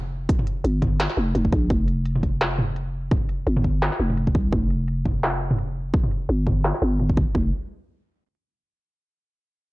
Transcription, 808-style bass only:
0, 0, Header, 1, 2, 480
1, 0, Start_track
1, 0, Tempo, 352941
1, 394, Time_signature, 4, 2, 24, 8
1, 13229, End_track
2, 0, Start_track
2, 0, Title_t, "808-style bass"
2, 0, Program_c, 0, 38
2, 0, Note_on_c, 0, 29, 95
2, 861, Note_off_c, 0, 29, 0
2, 874, Note_on_c, 0, 31, 86
2, 1472, Note_off_c, 0, 31, 0
2, 1595, Note_on_c, 0, 29, 91
2, 1826, Note_off_c, 0, 29, 0
2, 1835, Note_on_c, 0, 29, 97
2, 2058, Note_off_c, 0, 29, 0
2, 2073, Note_on_c, 0, 34, 82
2, 2297, Note_off_c, 0, 34, 0
2, 2315, Note_on_c, 0, 29, 99
2, 4701, Note_off_c, 0, 29, 0
2, 4715, Note_on_c, 0, 31, 89
2, 5313, Note_off_c, 0, 31, 0
2, 5435, Note_on_c, 0, 29, 87
2, 5914, Note_on_c, 0, 36, 82
2, 5934, Note_off_c, 0, 29, 0
2, 6138, Note_off_c, 0, 36, 0
2, 6154, Note_on_c, 0, 29, 99
2, 8541, Note_off_c, 0, 29, 0
2, 8556, Note_on_c, 0, 31, 87
2, 9153, Note_off_c, 0, 31, 0
2, 9275, Note_on_c, 0, 31, 104
2, 9872, Note_off_c, 0, 31, 0
2, 9994, Note_on_c, 0, 29, 93
2, 10218, Note_off_c, 0, 29, 0
2, 13229, End_track
0, 0, End_of_file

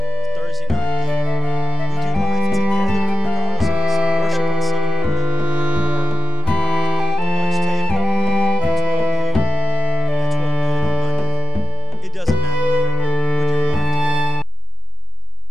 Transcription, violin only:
0, 0, Header, 1, 2, 480
1, 0, Start_track
1, 0, Tempo, 721154
1, 467, Time_signature, 4, 2, 24, 8
1, 5741, Tempo, 727273
1, 9566, End_track
2, 0, Start_track
2, 0, Title_t, "Violin"
2, 0, Program_c, 0, 40
2, 0, Note_on_c, 0, 71, 55
2, 462, Note_off_c, 0, 71, 0
2, 480, Note_on_c, 0, 69, 77
2, 929, Note_off_c, 0, 69, 0
2, 955, Note_on_c, 0, 69, 73
2, 1425, Note_off_c, 0, 69, 0
2, 1440, Note_on_c, 0, 71, 79
2, 1907, Note_off_c, 0, 71, 0
2, 1919, Note_on_c, 0, 69, 77
2, 2391, Note_on_c, 0, 67, 89
2, 2401, Note_off_c, 0, 69, 0
2, 2866, Note_off_c, 0, 67, 0
2, 2870, Note_on_c, 0, 67, 75
2, 3342, Note_on_c, 0, 65, 93
2, 3352, Note_off_c, 0, 67, 0
2, 4295, Note_off_c, 0, 65, 0
2, 4299, Note_on_c, 0, 67, 83
2, 4782, Note_on_c, 0, 69, 73
2, 4792, Note_off_c, 0, 67, 0
2, 5258, Note_off_c, 0, 69, 0
2, 5262, Note_on_c, 0, 71, 81
2, 6204, Note_off_c, 0, 71, 0
2, 6224, Note_on_c, 0, 69, 76
2, 6696, Note_off_c, 0, 69, 0
2, 6720, Note_on_c, 0, 69, 73
2, 7997, Note_off_c, 0, 69, 0
2, 8157, Note_on_c, 0, 71, 98
2, 8604, Note_off_c, 0, 71, 0
2, 8641, Note_on_c, 0, 69, 79
2, 9114, Note_on_c, 0, 81, 108
2, 9124, Note_off_c, 0, 69, 0
2, 9566, Note_off_c, 0, 81, 0
2, 9566, End_track
0, 0, End_of_file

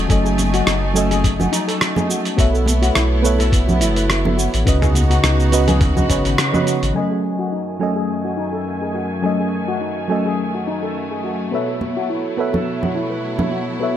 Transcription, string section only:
0, 0, Header, 1, 2, 480
1, 0, Start_track
1, 0, Tempo, 571429
1, 81, Time_signature, 4, 2, 24, 8
1, 11726, End_track
2, 0, Start_track
2, 0, Title_t, "String section"
2, 0, Program_c, 0, 48
2, 0, Note_on_c, 0, 54, 83
2, 0, Note_on_c, 0, 57, 89
2, 0, Note_on_c, 0, 63, 69
2, 0, Note_on_c, 0, 80, 70
2, 1966, Note_off_c, 0, 57, 0
2, 1966, Note_off_c, 0, 63, 0
2, 1967, Note_off_c, 0, 54, 0
2, 1968, Note_off_c, 0, 80, 0
2, 2005, Note_on_c, 0, 64, 84
2, 2009, Note_on_c, 0, 59, 78
2, 2010, Note_on_c, 0, 57, 79
2, 3904, Note_off_c, 0, 64, 0
2, 3906, Note_off_c, 0, 59, 0
2, 3907, Note_off_c, 0, 57, 0
2, 3921, Note_on_c, 0, 49, 84
2, 3922, Note_on_c, 0, 66, 91
2, 3923, Note_on_c, 0, 59, 75
2, 3924, Note_on_c, 0, 63, 76
2, 5822, Note_off_c, 0, 49, 0
2, 5823, Note_off_c, 0, 59, 0
2, 5823, Note_off_c, 0, 66, 0
2, 5824, Note_off_c, 0, 63, 0
2, 5843, Note_on_c, 0, 80, 81
2, 5846, Note_on_c, 0, 42, 69
2, 5846, Note_on_c, 0, 51, 61
2, 5846, Note_on_c, 0, 57, 61
2, 9649, Note_off_c, 0, 80, 0
2, 9650, Note_off_c, 0, 51, 0
2, 9651, Note_off_c, 0, 42, 0
2, 9686, Note_on_c, 0, 47, 70
2, 9690, Note_on_c, 0, 54, 68
2, 9690, Note_on_c, 0, 64, 75
2, 11726, Note_off_c, 0, 47, 0
2, 11726, Note_off_c, 0, 54, 0
2, 11726, Note_off_c, 0, 57, 0
2, 11726, Note_off_c, 0, 64, 0
2, 11726, End_track
0, 0, End_of_file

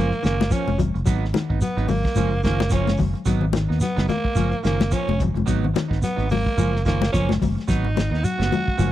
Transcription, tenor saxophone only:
0, 0, Header, 1, 2, 480
1, 0, Start_track
1, 0, Tempo, 551978
1, 925, Time_signature, 4, 2, 24, 8
1, 7754, End_track
2, 0, Start_track
2, 0, Title_t, "Tenor saxophone"
2, 0, Program_c, 0, 66
2, 0, Note_on_c, 0, 58, 96
2, 177, Note_off_c, 0, 58, 0
2, 218, Note_on_c, 0, 58, 90
2, 453, Note_on_c, 0, 61, 93
2, 467, Note_off_c, 0, 58, 0
2, 689, Note_off_c, 0, 61, 0
2, 1408, Note_on_c, 0, 59, 79
2, 1632, Note_on_c, 0, 58, 94
2, 1645, Note_off_c, 0, 59, 0
2, 2111, Note_off_c, 0, 58, 0
2, 2117, Note_on_c, 0, 58, 93
2, 2367, Note_on_c, 0, 61, 92
2, 2380, Note_off_c, 0, 58, 0
2, 2606, Note_off_c, 0, 61, 0
2, 3318, Note_on_c, 0, 59, 81
2, 3544, Note_off_c, 0, 59, 0
2, 3553, Note_on_c, 0, 58, 88
2, 4005, Note_off_c, 0, 58, 0
2, 4047, Note_on_c, 0, 58, 87
2, 4285, Note_on_c, 0, 61, 92
2, 4298, Note_off_c, 0, 58, 0
2, 4525, Note_off_c, 0, 61, 0
2, 5247, Note_on_c, 0, 59, 80
2, 5469, Note_off_c, 0, 59, 0
2, 5485, Note_on_c, 0, 58, 91
2, 5931, Note_off_c, 0, 58, 0
2, 5975, Note_on_c, 0, 58, 89
2, 6191, Note_off_c, 0, 58, 0
2, 6196, Note_on_c, 0, 61, 86
2, 6343, Note_off_c, 0, 61, 0
2, 6679, Note_on_c, 0, 63, 77
2, 7166, Note_on_c, 0, 66, 101
2, 7179, Note_off_c, 0, 63, 0
2, 7754, Note_off_c, 0, 66, 0
2, 7754, End_track
0, 0, End_of_file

